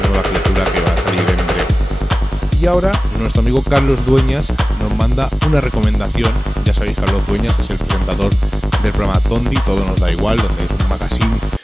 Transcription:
<<
  \new Staff \with { instrumentName = "Analog synth bass" } { \clef bass \time 4/4 \key gis \minor \tempo 4 = 145 r16 gis,,16 gis,,16 gis,,16 r16 gis,,16 gis,,16 gis,,16 r16 b,,16 gis,16 gis,16 r16 gis,,16 gis,,16 gis,,16 | r16 gis,,16 gis,,16 gis,,16 r16 gis,,16 gis,,16 gis,,16 r16 gis,,16 gis,,16 gis,,16 r16 gis,,16 gis,,16 gis,,16 | r16 gis,,16 gis,,16 gis,,16 r16 gis,,16 gis,,16 gis,,16 r16 b,,16 fis,,16 b,,16 r16 gis,,16 gis,,16 gis,,16 | r16 gis,,16 gis,,16 gis,,16 r16 gis,,16 gis,,16 gis,,16 r16 gis,,16 gis,,16 gis,,16 r16 gis,,16 gis,,16 gis,,16 |
r16 gis,,16 gis,,16 gis,,16 r16 gis,,16 gis,,16 gis,,16 r16 b,,16 dis,,16 dis,,16 r16 gis,,16 gis,,16 gis,,16 | r16 gis,,16 gis,,16 gis,,16 r16 gis,,16 gis,,16 gis,,16 r16 gis,,16 gis,,16 gis,,16 r16 gis,,16 gis,,16 gis,,16 | r16 gis,,16 gis,,16 gis,,16 r16 gis,,16 gis,,16 gis,,16 r16 b,,16 fis,,16 b,,16 r16 gis,,16 gis,,16 gis,,16 | }
  \new DrumStaff \with { instrumentName = "Drums" } \drummode { \time 4/4 <hh bd sn>16 <hh sn>16 <hho sn>16 sn16 <hh bd sn>16 <hh sn>16 <hho sn>16 <hh sn>16 <hh bd sn>16 <hh sn>16 <hho sn>16 <hh sn>16 <hh bd sn>16 <hh sn>16 <hho sn>16 <hh sn>16 | <hh bd cymr>8 hho16 hh16 <hc hh bd cymr>8 hho16 hh16 <hh bd cymr>8 hho16 hh16 <hc hh bd cymr>8 hho16 hh16 | <hh bd cymr>8 hho16 hh16 <hc hh bd cymr>8 hho16 hh16 <hc hh bd cymr>8 hho16 hh16 <hc hh bd cymr>8 hho16 hh16 | <hh bd cymr>8 hho16 hh16 <hc hh bd cymr>8 hho16 hh16 <hh bd cymr>8 hho16 hh16 <hc hh bd cymr>8 hho16 hh16 |
<hh bd cymr>8 hho16 hh16 <hc hh bd cymr>8 hho16 hh16 <hc hh bd cymr>8 hho16 hh16 <hc hh bd cymr>8 hho16 hh16 | <hh bd cymr>8 hho16 hh16 <hc hh bd cymr>8 hho16 hh16 <hh bd cymr>8 hho16 hh16 <hc hh bd cymr>8 hho16 hh16 | <hh bd cymr>8 hho16 hh16 <hc hh bd cymr>8 hho16 hh16 <hc hh bd cymr>8 hho16 hh16 <hc hh bd cymr>8 hho16 hh16 | }
>>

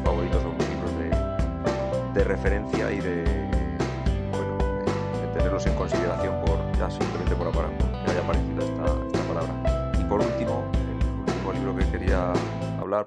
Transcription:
<<
  \new Staff \with { instrumentName = "Upright piano" } { \time 4/4 \key c \major \tempo 4 = 112 c''8 c''4. e''4 d''8 c''8~ | c''4. r2 r8 | b'8 b'4. d''4 e''8 d''8~ | d''4. r2 r8 |
c''8 c''4. e''4 d''8 c''8~ | c''4. r2 r8 | }
  \new Staff \with { instrumentName = "Clean electric guitar" } { \time 4/4 \key c \major <g e'>8 g8 e'8 c'8 g8 c'8 d'16 e'16 c'8 | <g e'>8 g8 e'8 c'8 g8 c'8 e'8 g8 | <g d'>8 g8 d'8 b8 g8 a16 b16 d'8 b8 | <g d'>8 g8 c'16 d'16 a16 b16 g8 a16 b16 d'8 e8 |
<e e'>8 e8 e'8 c'8 e8 c'8 e'8 c'8 | <e e'>8 e8 e'8 c'8 e8 c'8 e'8 c'8 | }
  \new Staff \with { instrumentName = "Twelve-string acoustic guitar" } { \time 4/4 \key c \major <c g c' e'>4 <c g c' e'>8 <g c' e'>8 <c g c' e'>8 <g c' e'>8 <c g c' e'>4 | <c g c' e'>4 <c g c' e'>8 <g c' e'>8 <c g c' e'>8 <g c' e'>8 <c g c' e'>8 <g, d g b d'>8~ | <g, d g b d'>4 <d g b d'>8 <g b d'>8 <d g b d'>8 <g b d'>8 <d g b d'>4 | <g, d g b d'>4 <d g b d'>8 <g b d'>8 <d g b d'>8 <g b d'>8 <d g b d'>8 <a, e a c' e'>8~ |
<a, e a c' e'>4 <e a c' e'>8 <a c' e'>8 <e a c' e'>8 <a c' e'>8 <e a c' e'>4 | <a, e a c' e'>4 <e a c' e'>8 <a c' e'>8 <e a c' e'>8 <a c' e'>8 <e a c' e'>4 | }
  \new Staff \with { instrumentName = "Picked electric bass" } { \clef bass \time 4/4 \key c \major c,4 d,8 e,8 g,8 e,8 c,8 b,,8 | c,4 d,8 e,8 g,8 e,8 c,8 g,,8~ | g,,4 g,,8 a,,8 b,,8 d,8 b,,8 f,,8 | g,,4 a,,8 b,,8 d,8 b,,8 g,,8 a,,8~ |
a,,4 a,,8 b,,8 c,8 e,8 c,8 g,,8 | a,,4 b,,8 c,8 e,8 c,8 a,,8 a,,8 | }
  \new DrumStaff \with { instrumentName = "Drums" } \drummode { \time 4/4 <cymc bd>8 <hh bd>8 <hh sn>8 hh8 <hh bd>8 <hh bd sn>8 <hh sn>8 hh8 | <hh bd>8 <hh bd>8 <hh sn>8 hh8 <hh bd>8 <hh bd>8 <hh sn>8 <hh bd>8 | hh8 <hh bd>8 <hh sn>8 hh8 <hh bd>8 <hh bd sn>8 <hh sn>8 hh8 | <hh bd>8 <hh bd>8 <hh sn>8 <hh bd>8 <hh bd>8 <hh bd>8 <hh sn>8 <hh bd>8 |
hh8 <hh bd>8 <hh sn>8 hh8 <hh bd>8 <hh bd>8 <hh sn>8 hh8 | <hh bd>8 <hh bd>8 <hh sn>8 hh8 <hh bd>8 <hh bd sn>8 <hh sn>8 hh8 | }
>>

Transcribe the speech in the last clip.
favoritos o mis libros de, de referencia y de bueno de, tenerlos en consideración por ya simplemente por, por que haya aparecido esta, esta palabra. Y por último, el último libro que quería hablar,